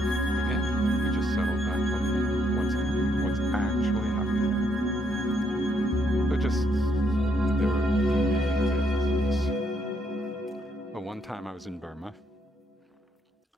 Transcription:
Already playing: C#2 G#3 B3 C#4 F#4 C#5 G#6
5.90 C#2 G#3
6.09 C#4
6.28 F#4
6.47 B4
6.63 E5

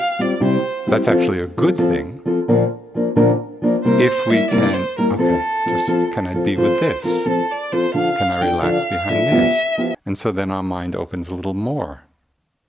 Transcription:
0.00 F5
0.19 G3 C4 F4 G4 D5
0.40 C3 G3 C4 E4 G4
0.45 C5
0.87 G3 C4 E4 G4
1.09 F3 C4 F4 A4
1.57 F3 C4 F4 A4
1.78 F3 C4 F4 A4
2.26 F3 C4 F4 A4
2.48 A#2 D3 F3 A#3 D4 A#4
2.95 F3 A#3 D4 A#4
3.16 A#2 D3 F3 A#3 D4 A#4
3.62 F3 A#3 D4 A#4
3.84 C3 G3 A#3 E4 A#4 C5
4.30 G3 A#3 E4 A#4 E5
4.50 C3 G3 A#3 E4 A#4 D5
4.74 C5
4.97 G3 A#3 E4 A#4
5.18 F3 C4 F4 A4
5.66 F3 C4 F4 A4
5.87 F3 C4 F4 A4
6.34 F3 C4 F4 A4
6.57 F3 C4 F4 A4 C5
7.04 F3 C4 F4 A4 A#4
7.25 F3 C4 F4 A4
7.51 D5
7.72 F3 C4 F4 A4 C5
7.94 D3 F3 D4 F4 A4 F5
8.41 F3 D4 F4 A4 G5
8.62 D3 F3 D4 F4 A4 F5
9.09 F3 D4 F4 A4 E5
9.31 G2 D3 F3 B3 F4 G4
9.78 F3 B3 F4 G4

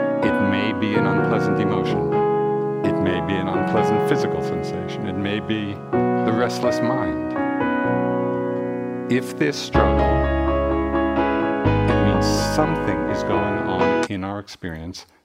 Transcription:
Already playing: B2 D#3 F#3 A#3 C#4 D#4 F#4 C#5 D#5
0.22 B3 B4
0.94 B2 D#3 A#3 A#4
1.18 F#3 F#4
1.89 C#3 E3 G#3
2.12 G#3 G#4
2.84 C#3 E3 G#3 E4
3.07 E3 E4
3.54 F#3 F#4
3.77 C#3 E3 G#3 G#4
5.93 B2 F#3 B3 F#4
6.64 D#4 D#5
7.36 C#4 C#5
7.60 B3 B4
7.84 B2 F#3 B3
9.74 C#2 G#2 C#3 G#3 C#4 E4 G#4 C#5
9.97 C#4 E4 G#4 D#5
10.22 C#4 E4 G#4 C#5
10.46 C#4 E4 G#4 C#5
10.69 C#4 E4 G#4 C#5
10.93 C#4 E4 G#4 C#5
11.16 C#4 E4 G#4 B4
11.41 F#1 C#4 E4 G#4 C#5
11.65 G#1 G#2 B2 D#3 B3 D#4 G#4 B4
11.88 B3 D#4 G#4 C#5
12.13 B3 D#4 G#4 C#5
12.36 B3 D#4 G#4 B4
12.60 B3 D#4 G#4 B4
12.85 C#5
13.09 F#4 D#5 B5
13.31 E1 B2 G#3 B3 E4 G#4 B4
13.79 B3 E4 G#4 B4
14.04 B3 E4, clap

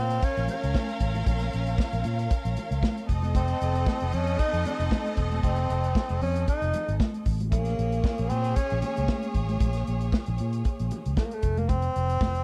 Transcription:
Already playing: A#2 C4 C#4 A#4 F5
0.10 closed hi-hat
0.22 C#4, kick, closed hi-hat
0.37 A#1, closed hi-hat
0.48 C#4, closed hi-hat, muted conga, low conga
0.63 C#2, closed hi-hat
0.74 kick, snare, high conga
0.89 closed hi-hat
1.00 A1, kick, closed hi-hat
1.15 closed hi-hat, high conga
1.26 A#1, kick, closed hi-hat, muted conga
1.39 snare, closed hi-hat
1.53 A#1, closed hi-hat
1.67 closed hi-hat
1.78 kick, snare, high conga
1.93 A#1, closed hi-hat
2.04 A#2, closed hi-hat
2.19 closed hi-hat
2.30 kick, closed hi-hat
2.45 A#1, closed hi-hat
2.57 closed hi-hat, muted conga, low conga
2.71 C#2, closed hi-hat
2.83 kick, snare, high conga
2.97 closed hi-hat
3.08 F1 C4 A4 D#5, kick, closed hi-hat
3.22 closed hi-hat, high conga
3.35 C4, kick, closed hi-hat, muted conga
3.48 closed hi-hat
3.61 F1, closed hi-hat
3.75 closed hi-hat
3.86 kick, snare, high conga
4.00 F1, closed hi-hat
4.12 F2 C#4, closed hi-hat
4.27 closed hi-hat
4.39 D#4, kick, closed hi-hat
4.53 F2, closed hi-hat
4.65 D#4, closed hi-hat, muted conga, low conga
4.79 F1, closed hi-hat
4.91 kick, snare, high conga
5.06 closed hi-hat
5.17 E1, kick, closed hi-hat
5.31 closed hi-hat, high conga
5.43 F1 C4, kick, closed hi-hat, muted conga
5.56 closed hi-hat
5.70 F1, closed hi-hat
5.84 closed hi-hat
5.95 kick, snare, high conga
6.09 F1, closed hi-hat
6.21 F2 C#4, open hi-hat
6.36 closed hi-hat
6.47 D#4, kick, closed hi-hat
6.62 F1, closed hi-hat
6.73 closed hi-hat, muted conga, low conga
6.88 G#1, closed hi-hat
7.00 kick, snare, high conga
7.14 closed hi-hat
7.26 A1, kick, open hi-hat
7.40 closed hi-hat, high conga
7.51 A#1 A#3 G#4 C#5, kick, closed hi-hat, muted conga
7.65 snare, closed hi-hat
7.79 A#1, closed hi-hat
7.92 closed hi-hat
8.04 kick, snare, high conga
8.18 A#1, closed hi-hat
8.29 A#2 C4, closed hi-hat, muted conga
8.44 closed hi-hat
8.55 C#4, kick, closed hi-hat
8.70 A#1, closed hi-hat
8.81 C#4, closed hi-hat, muted conga, low conga
8.97 C#2, closed hi-hat
9.08 kick, snare, high conga
9.22 closed hi-hat
9.34 A1, kick, closed hi-hat
9.48 closed hi-hat, high conga
9.60 A#1, kick, closed hi-hat, muted conga
9.73 snare, closed hi-hat
9.87 A#1, closed hi-hat
10.01 closed hi-hat
10.12 kick, snare, high conga
10.26 A#1, closed hi-hat
10.38 A#2, closed hi-hat
10.53 closed hi-hat
10.65 kick, closed hi-hat
10.79 A#1, closed hi-hat
10.91 closed hi-hat, muted conga, low conga
11.05 C#2, closed hi-hat
11.17 A3, kick, snare, high conga
11.24 A#3
11.31 A3, closed hi-hat
11.42 F1, kick, closed hi-hat
11.57 A#3, closed hi-hat, high conga
11.69 C4, kick, closed hi-hat, muted conga
11.82 closed hi-hat
11.96 F1, closed hi-hat
12.09 closed hi-hat
12.21 kick, snare, high conga
12.35 closed hi-hat

